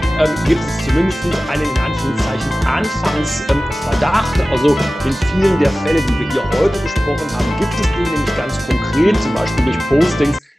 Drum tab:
HH |x-xxx-xxx-xxx-xx|x-x-x-xxx-x-x-x-|x-xxx-xxx-xxx-xx|x-x-x-xxx-x-x-x-|
SD |----o-------oo--|----o-------o---|----o-------o---|----o-------o---|
BD |o---o---o-------|o---o---o-------|o---o---o-------|o---o---o-------|

HH |x-xxx-xxx-xxx-xx|x-x-x-xxx-x-x-x-|
SD |----o-------o---|----o-------o---|
BD |o---o---o-------|o---o---o-------|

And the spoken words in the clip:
Ähm, gibt es zumindest einen in Anführungszeichen Anfangsverdacht? Ähm, also in vielen der Fälle, die wir hier heute besprochen haben, gibt es den nämlich ganz konkret, zum Beispiel durch Postings